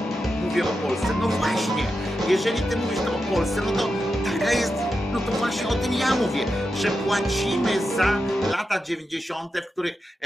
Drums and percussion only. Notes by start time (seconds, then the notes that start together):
0.11 snare, ride
0.24 kick, snare, ride
0.50 snare, ride
0.63 snare, ride
0.89 snare, ride
1.02 kick, snare
1.29 snare
1.42 snare
1.54 snare
1.68 snare
1.80 kick, snare, crash
2.05 snare, ride
2.19 snare, ride
2.44 snare, ride
2.57 kick, snare, ride
2.83 snare, ride
2.96 snare, ride
3.22 snare, ride
3.36 kick, snare, ride
3.61 snare, ride
3.75 snare, ride
4.00 snare, ride
4.13 kick, snare, ride
4.39 snare, ride
4.53 snare, ride
4.79 snare, ride
4.91 kick, snare, ride
5.18 snare, ride
5.31 snare, ride
5.57 snare, ride
5.70 kick, snare, ride
5.95 snare, ride
6.09 snare, ride
6.34 snare, ride
6.47 kick, snare, ride
6.73 snare, ride
6.86 snare, ride
7.12 snare, ride
7.25 kick, snare, ride
7.51 snare, ride
7.64 snare, ride
7.90 snare, ride
8.03 kick, snare, ride
8.28 snare, ride
8.41 snare, ride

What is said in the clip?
mówię o Polsce. No właśnie, jeżeli ty mówisz to o Polsce, no to taka jest, no to właśnie o tym ja mówię, że płacimy za lata 90., w których,